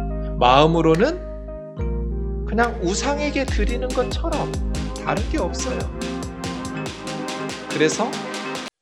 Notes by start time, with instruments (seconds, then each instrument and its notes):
Already playing: 808-style bass G#1, tine electric piano D#3 G#3 C4 G4
0.10 soft synth lead D#5
0.42 soft synth lead C5
0.73 soft synth lead D#5
0.94 finger snap
1.05 soft synth lead D#5
1.48 soft synth lead D#5
1.77 808-style bass A#1, tine electric piano D#3 G#3 A#3, soft synth lead A#4
1.81 tine electric piano F4
2.11 soft synth lead G4
2.42 soft synth lead G#4
2.63 finger snap, swell
2.74 soft synth lead A#4
3.17 soft synth lead C5
3.48 808-style bass G#1, supersaw synth G#3 C4 D#4 G4 C5, kick, snare, closed hi-hat, riser
3.68 tine electric piano D#3 G#3 C4 G4, closed hi-hat
3.80 supersaw synth G#3 C4 D#4 G4 C5
3.90 snare, closed hi-hat
4.00 tine electric piano D#3 G#3 C4 G4
4.11 kick, closed hi-hat
4.22 supersaw synth G#3 C4 D#4 G4 C5
4.31 tine electric piano D#3 G#3 C4 G4, snare, closed hi-hat
4.54 supersaw synth G#3 C4 D#4 G4 C5, kick, closed hi-hat
4.74 tine electric piano D#3 G#3 C4 G#4, kick, snare, closed hi-hat
4.86 supersaw synth G#3 C4 D#4 G4 C5
4.96 closed hi-hat
5.06 tine electric piano D#3 G#3 C4 G4
5.17 808-style bass C2, supersaw synth A#3 C4 F4 G4 C5, kick, snare, closed hi-hat
5.37 tine electric piano F3 A#3 C4 G4, closed hi-hat
5.49 supersaw synth A#3 C4 F4 G4 C5
5.59 snare, closed hi-hat
5.69 tine electric piano F3 A#3 C4 G4
5.80 kick, closed hi-hat
5.91 supersaw synth A#3 C4 F4 G4 C5
6.01 tine electric piano F3 A#3 C4 G4, snare, closed hi-hat
6.23 supersaw synth A#3 C4 F4 G4 C5, kick, closed hi-hat
6.43 tine electric piano F3 A#3 C4 A#4, kick, snare, closed hi-hat
6.55 supersaw synth G#3 C4 D#4 G4 C5
6.65 808-style bass G#1, closed hi-hat
6.75 tine electric piano D#3 G#3 C4 G4
6.86 supersaw synth G#3 C4 D#4 G4 C5, kick, snare, closed hi-hat
7.06 tine electric piano D#3 G#3 C4 G4, snare, closed hi-hat
7.18 supersaw synth G#3 C4 D#4 G4 C5
7.28 snare, closed hi-hat
7.38 tine electric piano D#3 G#3 C4 G4
7.49 kick, snare, closed hi-hat
7.60 supersaw synth G#3 C4 D#4 G4 C5
7.70 tine electric piano D#3 G#3 C4 G4, snare, closed hi-hat
7.92 supersaw synth G#3 C4 D#4 G4 C5, kick, snare, closed hi-hat
8.12 tine electric piano D#3 G#3 C4 G#4, kick, snare, closed hi-hat
8.24 supersaw synth G#3 C4 D#4 G4 C5
8.34 snare, closed hi-hat
8.44 tine electric piano D#3 G#3 C4 G4
8.55 808-style bass A#1, supersaw synth G#3 A#3 D#4 F4 A#4, kick, snare, closed hi-hat